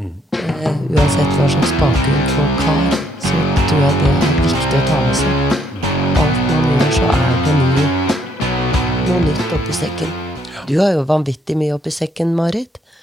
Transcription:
0.32 snare medium
0.49 high tom medium
0.65 mid tom medium
0.96 1.58 F#1 medium
0.96 1.61 F#2 medium
0.96 1.61 C#3 medium
0.96 1.61 F#3 loud
0.96 kick loud
0.96 closed hi-hat medium
0.96 tambourine medium
1.30 closed hi-hat medium
1.62 1.92 E2 loud
1.62 1.93 E3 medium
1.62 1.93 B3 loud
1.62 1.94 E4 medium
1.62 snare loud
1.62 closed hi-hat loud
1.62 tambourine loud
1.79 kick medium
1.93 2.55 C2 medium
1.93 2.58 C3 loud
1.93 2.59 G3 medium
1.93 2.59 C4 medium
1.93 kick medium
1.93 closed hi-hat medium
1.93 tambourine medium
2.12 snare soft
2.28 closed hi-hat loud
2.59 2.89 C#2 medium
2.59 2.91 C#3 medium
2.59 2.91 G#3 medium
2.59 2.92 C#4 loud
2.59 closed hi-hat medium
2.59 tambourine medium
2.91 muted overdriven electric guitar stroke medium
2.91 muted fingered electric bass stroke soft
2.91 muted distorted electric guitar stroke medium
2.91 snare loud
2.91 closed hi-hat loud
2.91 tambourine loud
3.23 3.54 F#1 loud
3.23 3.55 F#2 medium
3.23 3.56 C#3 loud
3.23 3.56 F#3 loud
3.23 closed hi-hat medium
3.23 tambourine medium
3.56 4.17 F#1 medium
3.56 4.20 F#2 medium
3.56 4.20 C#3 loud
3.56 4.21 F#3 loud
3.56 kick loud
3.56 closed hi-hat medium
3.56 tambourine medium
3.89 closed hi-hat medium
4.05 kick medium
4.21 4.51 E2 medium
4.21 4.53 E3 medium
4.21 4.53 B3 medium
4.21 4.53 E4 loud
4.21 snare loud
4.21 closed hi-hat medium
4.21 tambourine loud
4.38 kick medium
4.53 5.15 C2 medium
4.53 5.18 C3 medium
4.53 5.18 G3 loud
4.53 5.18 C4 medium
4.53 closed hi-hat medium
4.53 tambourine medium
4.87 closed hi-hat medium
5.18 5.49 C#2 loud
5.18 5.50 C#3 medium
5.18 5.50 G#3 medium
5.18 5.50 C#4 loud
5.18 closed hi-hat medium
5.18 tambourine medium
5.50 muted overdriven electric guitar stroke medium
5.50 muted distorted electric guitar stroke medium
5.50 muted fingered electric bass stroke soft
5.50 snare loud
5.50 closed hi-hat medium
5.50 tambourine medium
5.83 6.13 F#1 loud
5.83 6.15 F#2 loud
5.83 6.15 C#3 loud
5.83 6.14 F#3 loud
5.83 closed hi-hat medium
5.83 tambourine medium
6.15 6.76 B1 medium
6.15 6.79 B2 medium
6.15 6.79 F#3 medium
6.15 7.11 B3 medium
6.15 6.79 B3 loud
6.15 7.12 F#4 medium
6.15 7.11 B4 medium
6.15 7.12 F#5 medium
6.15 kick medium
6.15 closed hi-hat medium
6.15 tambourine medium
6.49 closed hi-hat medium
6.79 7.10 A2 loud
6.79 7.11 A3 medium
6.79 7.11 E4 loud
6.79 7.11 A4 medium
6.79 snare loud
6.79 closed hi-hat loud
6.79 tambourine medium
6.96 kick medium
7.11 7.73 F2 medium
7.11 7.76 F3 medium
7.11 7.76 C4 loud
7.11 7.76 C4 medium
7.11 7.76 F4 loud
7.11 7.76 F4 medium
7.11 7.76 C5 medium
7.11 7.76 F5 medium
7.11 kick medium
7.11 closed hi-hat medium
7.11 tambourine medium
7.29 snare soft
7.45 closed hi-hat medium
7.76 8.07 F#2 loud
7.76 8.08 F#3 medium
7.76 8.08 C#4 medium
7.76 8.09 F#4 medium
7.76 10.33 B4 medium
7.76 closed hi-hat medium
7.76 tambourine medium
8.08 muted distorted electric guitar stroke medium
8.08 muted fingered electric bass stroke soft
8.08 muted overdriven electric guitar stroke medium
8.08 snare loud
8.08 closed hi-hat loud
8.08 tambourine loud
8.40 8.72 B1 medium
8.40 8.72 B2 loud
8.40 8.73 F#3 loud
8.40 8.73 B3 loud
8.40 closed hi-hat medium
8.40 tambourine medium
8.73 9.35 B1 medium
8.73 9.38 B2 medium
8.73 9.38 F#3 loud
8.73 9.38 B3 loud
8.73 kick loud
8.73 closed hi-hat medium
8.73 tambourine medium
9.06 closed hi-hat medium
9.06 tambourine soft
9.23 kick medium
9.38 9.69 A2 medium
9.38 9.70 A3 medium
9.38 9.70 E4 medium
9.38 9.70 A4 medium
9.38 snare loud
9.38 closed hi-hat medium
9.38 tambourine loud
9.55 kick medium
9.70 10.02 F2 medium
9.70 10.02 F3 medium
9.70 10.02 C4 medium
9.70 10.03 F4 medium
9.70 closed hi-hat medium
9.70 tambourine medium
9.88 snare soft
10.03 10.34 F2 medium
10.03 10.35 F3 loud
10.03 10.35 C4 loud
10.03 10.36 F4 loud
10.03 closed hi-hat medium
10.35 10.66 B1 medium
10.35 10.67 B2 medium
10.35 10.68 F#3 loud
10.35 10.67 B3 loud
10.35 11.33 B3 medium
10.35 11.33 F#4 medium
10.35 11.33 B4 medium
10.35 11.33 F#5 medium
10.35 closed hi-hat medium
10.35 tambourine medium
10.68 10.99 E2 medium
10.68 11.00 E3 medium
10.68 11.00 B3 medium
10.68 11.00 E4 medium
10.68 snare loud
10.68 closed hi-hat medium
10.68 tambourine loud
11.00 11.31 D2 medium
11.00 11.32 D3 loud
11.00 11.33 A3 medium
11.00 11.33 D4 loud
11.00 snare medium
11.00 tambourine medium
11.18 floor tom medium

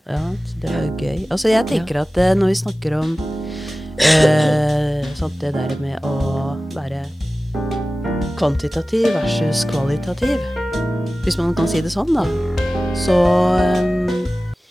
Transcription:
0.16 1.13 A#1 medium
0.16 kick soft
0.16 open hi-hat soft
0.67 0.97 G#3 soft
0.67 0.97 C4 soft
0.67 0.97 D#4 soft
0.67 0.97 F4 soft
0.67 closed hi-hat soft
1.17 2.13 F1 medium
1.17 kick soft
1.17 open hi-hat soft
1.51 1.66 G#3 soft
1.51 1.66 C4 soft
1.51 1.66 D#4 soft
1.51 1.66 F4 soft
1.67 cross-stick medium
1.67 closed hi-hat soft
2.01 open hi-hat soft
2.17 2.97 A#1 medium
2.17 kick soft
2.17 open hi-hat soft
2.68 closed hi-hat soft
3.01 muted upright bass stroke soft
3.01 snare soft
3.01 open hi-hat soft
3.18 4.14 F1 medium
3.18 3.95 G#3 soft
3.18 3.95 C4 soft
3.18 3.95 D#4 soft
3.18 3.95 F4 soft
3.18 kick soft
3.18 open hi-hat soft
3.68 cross-stick soft
3.68 closed hi-hat soft
4.02 open hi-hat soft
4.18 5.15 A#1 medium
4.18 4.49 G#3 soft
4.18 4.49 C4 soft
4.18 4.49 D#4 soft
4.18 4.49 F4 soft
4.18 kick soft
4.18 open hi-hat soft
4.69 closed hi-hat soft
5.02 snare soft
5.02 open hi-hat soft
5.19 6.16 F2 medium
5.19 kick soft
5.19 open hi-hat soft
5.53 5.68 G#3 soft
5.53 5.68 C4 soft
5.53 5.68 D#4 soft
5.53 5.68 F4 medium
5.69 cross-stick medium
5.69 closed hi-hat soft
6.03 6.67 G#3 soft
6.03 6.67 C4 soft
6.03 6.67 D#4 soft
6.03 6.68 G#4 medium
6.03 open hi-hat soft
6.20 7.17 F2 medium
6.20 kick soft
6.20 open hi-hat soft
6.71 closed hi-hat soft
7.04 open hi-hat soft
7.20 8.17 A#1 medium
7.20 kick soft
7.20 open hi-hat soft
7.54 8.01 G#3 soft
7.54 8.01 C4 soft
7.54 8.01 D4 soft
7.54 7.70 G4 medium
7.71 7.79 G4 medium
7.71 cross-stick medium
7.71 closed hi-hat soft
8.04 8.20 D#2 medium
8.04 8.20 G3 soft
8.04 8.20 A#3 medium
8.04 8.20 D4 medium
8.04 8.20 F4 medium
8.04 9.08 A#4 medium
8.21 8.68 D#2 medium
8.21 kick soft
8.21 open hi-hat soft
8.55 kick soft
8.71 9.19 D2 medium
8.71 closed hi-hat soft
9.04 10.01 D5 medium
9.04 snare medium
9.04 ride medium
9.22 10.19 A#1 medium
9.22 9.99 G3 medium
9.22 9.99 A#3 soft
9.22 10.00 D4 soft
9.22 10.00 F4 medium
9.72 cross-stick medium
9.72 closed hi-hat soft
10.06 open hi-hat soft
10.22 10.69 C2 medium
10.22 10.57 C5 loud
10.22 kick soft
10.22 open hi-hat soft
10.56 10.71 A#4 medium
10.72 11.20 A#1 medium
10.72 11.03 G#3 soft
10.72 11.03 A#3 soft
10.72 11.03 D#4 soft
10.72 11.03 E4 medium
10.72 11.52 A#4 medium
10.72 closed hi-hat soft
11.06 open hi-hat soft
11.23 12.20 G#1 medium
11.23 kick soft
11.23 open hi-hat soft
11.57 11.72 G#3 medium
11.57 11.72 A#3 medium
11.57 11.72 D#4 medium
11.57 11.72 E4 medium
11.57 snare soft
11.74 cross-stick medium
11.74 closed hi-hat soft
12.07 open hi-hat soft
12.24 13.21 F1 medium
12.24 12.55 G#4 medium
12.24 kick soft
12.24 open hi-hat soft
12.57 13.09 C5 medium
12.57 kick medium
12.57 ride medium
12.74 13.04 G#3 medium
12.74 13.04 C4 soft
12.74 13.05 D#4 soft
12.74 13.05 G4 medium
13.08 13.24 D5 medium
13.08 open hi-hat soft
13.25 14.05 G#1 medium
13.25 13.56 D#5 medium
13.25 kick soft
13.25 open hi-hat soft
13.58 13.73 G#3 medium
13.58 13.73 C4 medium
13.58 13.73 D#4 medium
13.58 13.73 G4 medium
13.58 14.05 D#5 loud
13.58 kick soft
13.75 cross-stick medium
13.75 closed hi-hat soft
14.08 14.54 B4 medium
14.08 muted upright bass stroke soft
14.08 snare soft
14.08 open hi-hat soft
14.25 14.54 A1 medium
14.25 kick soft
14.25 open hi-hat soft

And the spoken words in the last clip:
Ja, så det var jo gøy. Altså, jeg tenker at eh, når vi snakker om eh, sånt det der med å være kvantitativ versus kvalitativ, hvis man kan si det sånn, da, Ja. Så um,